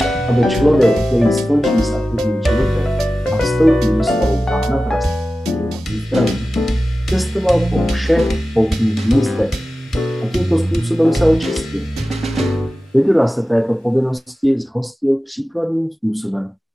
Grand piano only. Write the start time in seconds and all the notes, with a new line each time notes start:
0.01 B4 D5 F#5
0.43 F#3 G3 B3 D4 B4 D5 G5
0.74 D#5
0.83 G4 C5 E5
1.21 G3 B3 C4 G4 D5
1.26 E4
1.64 F#3 A#3 C4 D#4 F4 F#4 C5
2.18 C5
2.45 F#4 B4 D5
2.86 E5
2.99 D5
3.26 C5
3.39 D4 F#4 B4
3.67 F#4 B4 D5
4.00 E5
4.07 F3 A3 B3 D4 A4 D5 F5
4.47 A4 D5 F#5
4.91 B4 D5 G#5
5.46 F3 G#3 B3 D4
6.14 G3 B3 C4 E4
6.56 A3 B3 D4 A4
7.76 G#3 C4 D4 F4
8.17 A3 C4 E4 G4
9.11 B3 C4 E4 G4
9.95 B3 D4 F#4 A4
11.04 C4 D4 F4 G#4
11.44 C4 E4 G4 A4
12.39 B3 D4 F#4 A4